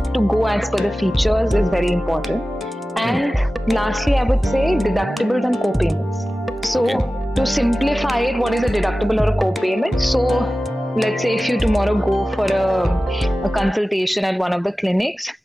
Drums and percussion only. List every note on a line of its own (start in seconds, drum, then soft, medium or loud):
0.05 closed hi-hat medium
0.63 cross-stick medium
0.78 finger snap loud
0.78 closed hi-hat medium
1.15 kick loud
1.51 kick loud
1.51 closed hi-hat medium
1.88 closed hi-hat medium
2.24 finger snap loud
2.24 closed hi-hat medium
2.61 closed hi-hat medium
2.72 closed hi-hat medium
2.82 closed hi-hat soft
2.90 closed hi-hat soft
2.97 closed hi-hat medium
3.34 kick loud
3.56 cross-stick loud
3.70 finger snap loud
3.70 closed hi-hat medium
4.07 kick loud
4.28 kick medium
4.43 kick loud
4.43 closed hi-hat medium
4.80 closed hi-hat medium
5.17 finger snap loud
5.17 closed hi-hat medium
5.53 closed hi-hat medium
5.64 closed hi-hat medium
5.74 kick medium
5.74 closed hi-hat soft
5.82 closed hi-hat soft
5.90 closed hi-hat medium
6.48 cross-stick loud
6.63 finger snap loud
6.63 closed hi-hat medium
7.00 kick medium
7.36 kick loud
7.36 closed hi-hat medium
7.73 closed hi-hat medium
8.10 finger snap loud
8.10 closed hi-hat medium
8.46 closed hi-hat medium
8.57 closed hi-hat medium
8.67 kick medium
8.67 closed hi-hat soft
8.75 closed hi-hat soft
8.83 closed hi-hat medium
9.20 kick loud
9.41 cross-stick loud
9.56 finger snap loud
9.56 closed hi-hat medium
9.93 kick loud
10.29 closed hi-hat medium
10.66 closed hi-hat medium
11.02 finger snap loud
11.02 closed hi-hat medium
11.39 closed hi-hat medium
11.49 closed hi-hat medium
11.60 kick medium
11.60 closed hi-hat soft
11.67 closed hi-hat soft
11.75 closed hi-hat medium
12.33 cross-stick loud
12.48 finger snap loud
12.48 closed hi-hat medium
12.85 kick loud
13.21 kick loud
13.21 closed hi-hat medium
13.58 closed hi-hat medium